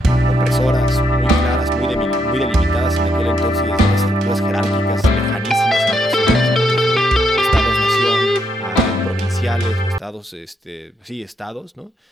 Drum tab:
RD |xxxxxxxxxxxx|xxxxxxxxxxxx|
SD |---o-----o-o|--oo-----o-o|
BD |o-----o-----|o----oo-----|